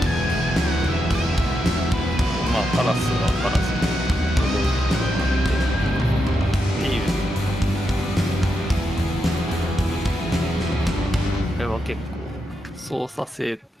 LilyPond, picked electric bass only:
\new Staff \with { instrumentName = "Picked electric bass" } { \clef bass \time 4/4 \key g \major \tempo 4 = 111 e,,8 e,,8 d,8 e,,8 e,,8 b,,8 e,,8 e,,8 | b,,8 b,,8 b,8 a,,8 b,,8 b,,8 b,,8 dis,8 | c,8 c,8 a,,8 c,8 c,8 g,,8 c,8 fis,,8 | g,,8 g,,8 g,,8 g,,8 g,,4 fis,,4 |
e,,8 e,,8 e,,8 e,,8 e,,4 e,,4 | g,,8 g,,8 r2. | }